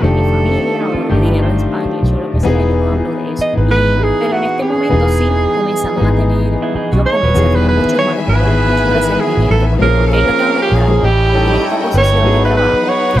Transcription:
0.00 fingered electric bass F1, grand piano D#3 A3 D4 G4, french horn section F3 A3, alto saxophone A4
0.80 clean electric guitar A3 D#4
0.93 clean electric guitar C4 F4, muted fingered electric bass stroke
1.10 fingered electric bass G1, grand piano D#3 A3 D4 G4, clean electric guitar D4 G4
1.25 clean electric guitar F4 B4
1.42 clean electric guitar G4 C5
1.85 muted fingered electric bass stroke
2.03 fingered electric bass B1
2.34 fingered electric bass D#1
2.43 fingered electric bass E1, grand piano E3 B3 D#4 G#4, french horn section E3 B3 G#4
2.91 grand piano E3 B3 D#4
2.96 grand piano G#4
3.39 alto saxophone D#5, muted fingered electric bass stroke
3.53 grand piano E3 B3 D#4
3.57 fingered electric bass G#1, grand piano B4
3.71 alto saxophone B4
3.96 grand piano E3 B3 D#4 G#4
4.03 alto saxophone G#4
4.32 alto saxophone F#4
4.62 alto saxophone G#4
4.89 fingered electric bass E1, grand piano E3 B3 D#4 G#4, french horn section D#4
5.84 muted fingered electric bass stroke
5.97 fingered electric bass G#1, grand piano E3 B3 D#4 G#4
6.62 clean electric guitar B3 E4
6.75 clean electric guitar D#4 G#4, muted fingered electric bass stroke
6.92 fingered electric bass B1, clean electric guitar C#4 F#4
7.05 clean electric guitar D#4 G#4, alto saxophone C#5
7.23 fingered electric bass D#1, clean electric guitar F#4 B4
7.34 fingered electric bass E1, french horn section B2 B3 B4, grand piano D#3 E3 B3 G#4, string section B3 E5 G#5
7.55 alto saxophone B4
7.68 alto saxophone B4
7.85 muted fingered electric bass stroke
7.98 alto saxophone C#5
8.28 fingered electric bass G#1, alto saxophone B4
8.43 grand piano D#3 E3 B3 G#4
8.86 grand piano D#3 E3 B3 A#4
8.96 grand piano B4
9.20 alto saxophone G#4
9.37 fingered electric bass A1
9.50 fingered electric bass A1, alto saxophone A4
9.79 fingered electric bass A#1, grand piano F3 A#3 C#4 G#4, french horn section G#3 A#3 C#4, string section C#4 A#4 F5, alto saxophone A#4
10.07 alto saxophone A4
10.13 alto saxophone A#4
10.29 muted fingered electric bass stroke
10.62 alto saxophone G4
10.72 fingered electric bass A#1, alto saxophone G#4
10.88 grand piano F3 A#3 C#4 G#4
11.01 fingered electric bass A1, french horn section G3 A3 C#4, string section E4 D#5 G5, alto saxophone G4
11.32 grand piano G3 C#4 D#4 A4
11.51 clean electric guitar C#4 G4
11.64 clean electric guitar E4 A4
11.81 clean electric guitar G4 C#5
11.94 fingered electric bass G1, clean electric guitar F#4 B4, alto saxophone C#5
12.13 clean electric guitar E4 A4
12.23 fingered electric bass G#1, grand piano F#3 B3 D#4 G#4, french horn section F#3 D#4 F#4 B4, string section D#4 B4 F#5
12.45 alto saxophone B4
12.57 alto saxophone B4
12.73 muted fingered electric bass stroke
12.89 alto saxophone C#5
13.16 fingered electric bass B1

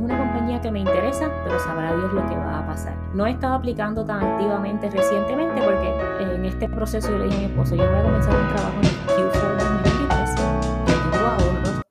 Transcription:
Already playing: upright piano A3 C#4 E4 A4 C#5
0.10 analog synth bass E1, upright piano G#3 B3 E4 G#4
0.86 upright piano E4 C#5
1.13 analog synth bass E1
1.50 upright piano D#4 B4
1.64 analog synth bass G#1
1.88 analog synth bass F#1, upright piano D#4 B4
2.15 analog synth bass E1, upright piano G#3 B3 E4
3.19 analog synth bass E1
3.70 analog synth bass G#1
3.96 analog synth bass G#1
4.21 analog synth bass A1, upright piano A3 C#4 E4 A4
4.97 upright piano E4 C#5
5.24 analog synth bass A1
5.49 upright piano A3 C#4 E4
5.61 upright piano E4 C#5
5.76 analog synth bass C#2
5.99 analog synth bass A1, upright piano F#4 D#5
6.27 analog synth bass B1
7.03 upright piano F#3 B3 D#4
7.29 analog synth bass B1, snare
7.55 high tom
7.68 high tom
7.79 analog synth bass D#2, upright piano F#4 C#5, mid tom
8.04 analog synth bass F#1, upright piano D#4 B4, floor tom
8.19 floor tom
8.30 analog synth bass G#1, upright piano D#3 F#3 B3 D#4 B4, kick, crash
8.57 closed hi-hat
8.83 kick, snare, closed hi-hat
9.07 upright piano E4 C#5, closed hi-hat
9.33 analog synth bass G#1, upright piano F#4 D#5, kick, closed hi-hat
9.58 upright piano F#4 D#5, closed hi-hat, floor tom
9.84 analog synth bass B1, upright piano F#4 D#5, kick, snare, closed hi-hat
10.10 analog synth bass B1, upright piano A4 F#5, kick, closed hi-hat
10.36 upright piano D#3 A3 C#4, closed hi-hat
10.62 closed hi-hat
10.87 upright piano D#4 B4, kick, snare, closed hi-hat
11.12 upright piano F#4 D#5, closed hi-hat, floor tom
11.39 analog synth bass B1, kick, closed hi-hat
11.65 closed hi-hat, floor tom

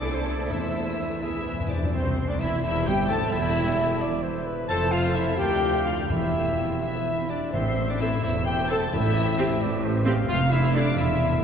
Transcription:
Already playing: double bass section C2, viola section A3 E4, french horn section D4, cello section A4, violin section A4 C5 D6, flute D5, oboe D5
0.14 french horn section C4, flute C5, oboe C5, violin section C6
0.24 french horn section D4, flute D5, oboe D5, violin section D6
0.49 timpani E2, double bass section E2, cello section E4, french horn section E4, flute E5, oboe E5, violin section E6
1.22 timpani E2, viola section B3, french horn section E4, trumpet E4, clarinet G#4, violin section G#4 B4 E5 E6, flute E5
1.30 timpani E2
1.38 timpani E2
1.45 timpani E2, clarinet B4
1.53 timpani E2
1.60 timpani E2
1.67 timpani E2, trumpet D4, french horn section D4, clarinet C5, flute D5, violin section D6
1.71 violin section D5
1.76 timpani E2
1.83 timpani E2
1.93 cello section C2, double bass section C2, trumpet C4, french horn section C4, viola section C4, flute C5, violin section C5 C6
2.27 cello section D2, trumpet D4, viola section D4, french horn section D4, flute D5, violin section D5 D6
2.39 double bass section E1, cello section E2, trumpet E4, viola section E4, french horn section E4, flute E5, violin section E5 E6
2.63 double bass section E1, cello section E2, trumpet E4, viola section E4, french horn section E4, clarinet C5, flute E5, violin section E5 E6
2.86 double bass section G1, cello section G2, trumpet G4, viola section G4, french horn section G4, flute G5, violin section G5 G6
3.09 double bass section A1, cello section A2, trumpet A4, viola section A4, french horn section A4, violin section A5 A6, flute A5
3.31 double bass section E1, cello section E2, viola section E4, trumpet E4, french horn section E4, violin section E5 E6, clarinet E5, flute E5
4.01 clarinet D5
4.23 clarinet C5
4.47 clarinet B4
4.69 double bass section F1, cello section F2, viola section F4 C5, trumpet A4, french horn section A4, clarinet C5, violin section A5 A6, flute A5
4.81 viola section E4 A4
4.91 french horn section F4, viola section F4 C5, trumpet F4, flute F5, violin section F5 F6
5.04 viola section E4 A4
5.15 french horn section E4, trumpet E4, viola section F4 C5, violin section E5 E6, flute E5
5.27 viola section E4 A4
5.36 cello section D2, double bass section D2, viola section F4 A#4, french horn section G4, trumpet G4, clarinet F5, violin section G5 G6, flute G5
5.51 viola section D4 D5
5.62 viola section F4 A#4
5.73 viola section D4 D5
5.84 french horn section F4, trumpet F4, viola section F4 A#4, flute F5, violin section F5 F6
5.97 viola section D4 D5
6.08 double bass section E1, cello section E2, timpani E2, viola section A3 A4, french horn section E4, trumpet E4, flute E5, clarinet E5, violin section E5 E6
6.21 viola section C4 C5
6.34 viola section A3 A4
6.45 viola section C4 C5
6.58 viola section A3 A4
6.70 viola section C4 C5
6.80 viola section B3, french horn section E4, trumpet E4, flute E5, violin section E5 E6
7.20 viola section C4
7.28 french horn section D4, trumpet D4, viola section D4, violin section D5 D6, flute D5
7.52 double bass section A1, cello section A2, timpani A2, french horn section C4, trumpet C4, violin section C5 C6, flute C5, clarinet E5
7.88 french horn section D4, trumpet D4, flute D5, violin section D5 D6
8.00 viola section C4 A4, french horn section E4, trumpet E4, flute E5, violin section E5 E6
8.22 double bass section E1, cello section E2, french horn section E4, trumpet E4, clarinet C5, flute E5, violin section E5 E6
8.46 french horn section G4, trumpet G4, flute G5, violin section G5 G6
8.68 viola section C4 A4, trumpet A4, french horn section A4, violin section A5 A6, flute A5
8.92 double bass section A1, cello section A2, timpani A2, trumpet E4, french horn section E4, violin section E5 E6, flute E5, clarinet E5
9.37 viola section C4 G4
9.61 double bass section A1, cello section A2, clarinet D5
9.85 clarinet C5
10.06 viola section C4 G4, clarinet F5
10.29 double bass section F1, cello section F2, trumpet F4, french horn section F4, violin section F5 F6, flute F5
10.51 trumpet E4, french horn section E4, violin section E5 E6, flute E5
10.74 trumpet D4, french horn section D4, viola section E4 A4, violin section D5 D6, flute D5
10.97 double bass section E1, cello section E2, french horn section E4, trumpet E4, clarinet E5, violin section E5 E6, flute E5

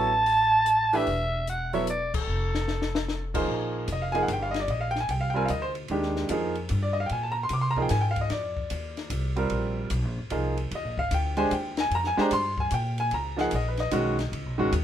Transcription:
Already playing: upright bass A1, grand piano B3 E4 A4 C#5, soprano saxophone A5
0.26 open hi-hat
0.66 closed hi-hat
0.93 grand piano E3 A3 D4 G4 B4, soprano saxophone E5, open hi-hat
1.07 upright bass E1, open hi-hat
1.47 soprano saxophone F#5, closed hi-hat
1.73 grand piano F#3 B3 E4 A4 C#5, soprano saxophone E5, open hi-hat
1.87 soprano saxophone D5, closed hi-hat
2.14 soprano saxophone A4, kick, crash
2.27 upright bass F1
2.55 snare
2.68 snare
2.82 snare
2.95 snare
3.08 snare
3.34 grand piano F3 A#3 D#4 G#4 C5, kick, crash
3.48 upright bass A#1
3.88 upright bass F1, hi-hat pedal, ride
3.92 grand piano D#5
4.02 grand piano F5
4.12 grand piano F3 A#3 D#4 G#4 G#5, ride
4.23 grand piano F#5
4.28 upright bass G1, hi-hat pedal, ride
4.33 grand piano G5
4.42 grand piano F5
4.51 grand piano D#5, snare, ride
4.60 grand piano D5
4.68 upright bass A#1, grand piano D#5, ride
4.81 grand piano F5
4.91 grand piano G5
4.96 snare
5.00 grand piano G#5
5.09 upright bass C2, grand piano G5, ride
5.21 grand piano F5
5.30 grand piano G3 G5
5.35 grand piano C4 F4 A#4 G#5
5.45 upright bass D2, grand piano F5, hi-hat pedal, ride
5.50 grand piano D#5
5.62 grand piano C5
5.75 ride
5.88 upright bass D#2, grand piano D#3 G#3 D4 G4, ride
6.03 snare
6.16 snare
6.29 upright bass F2, grand piano F3 A#3 D#4 G#4, hi-hat pedal, ride
6.55 ride
6.69 upright bass G2, hi-hat pedal, ride
6.83 grand piano D5
6.93 grand piano D#5
7.00 grand piano F5
7.06 grand piano G5, ride
7.11 upright bass A#2, grand piano G#5
7.23 grand piano A5
7.32 grand piano A#5
7.43 grand piano C6
7.49 upright bass C3, hi-hat pedal, ride
7.53 grand piano D6
7.61 grand piano C6
7.71 grand piano A#5
7.76 grand piano F3 A#3 D#4 G#4, kick
7.82 grand piano G5
7.89 upright bass G#2, grand piano G#5, snare, hi-hat pedal, ride
8.01 grand piano G5
8.11 grand piano F5
8.16 kick, ride
8.21 grand piano D#5
8.30 upright bass F2, grand piano D5, snare, ride
8.57 kick
8.70 upright bass D#2, hi-hat pedal, ride
8.97 snare, ride
9.10 upright bass C2, hi-hat pedal, ride
9.36 grand piano G3 C4 F4 A#4, ride
9.50 upright bass A#1, ride
9.90 upright bass B1, hi-hat pedal, ride
10.04 upright bass A#1
10.18 upright bass G#1
10.30 upright bass C2, grand piano F3 A#3 D#4 G#4, ride
10.57 ride
10.71 upright bass D#2, ride
10.75 grand piano D#5
10.84 upright bass A#1
10.97 upright bass G#1, grand piano F5, kick
11.11 upright bass D2, grand piano G5, hi-hat pedal, ride
11.37 grand piano G#3 D4 G4 C5 G#5, ride
11.51 upright bass D#2, grand piano G5, hi-hat pedal, ride
11.77 grand piano G#5, snare, ride
11.91 upright bass F2, ride
11.95 grand piano A#5
12.04 grand piano G#5, snare
12.17 grand piano G#3 D4 G4 C5, muted upright bass stroke, snare
12.21 grand piano A#5
12.31 upright bass G2, grand piano C6, hi-hat pedal, ride
12.58 grand piano G#5, kick
12.71 upright bass A#2, grand piano G5, hi-hat pedal, ride
12.98 grand piano G#5, ride
13.11 upright bass C#2, grand piano A#5, ride
13.37 grand piano F3 A#3 D#4 G#4, snare
13.41 grand piano F#5
13.51 upright bass A#1, hi-hat pedal, ride
13.55 grand piano D#5
13.68 grand piano B4
13.77 grand piano D#5, snare, ride
13.91 upright bass B1, grand piano D#3 G#3 C#4 F#4, hi-hat pedal, ride
14.19 snare, ride
14.32 upright bass C#2, ride
14.46 upright bass B1
14.58 upright bass G#1, grand piano D#3 G#3 C#4 F#4
14.72 upright bass D#2, hi-hat pedal, ride

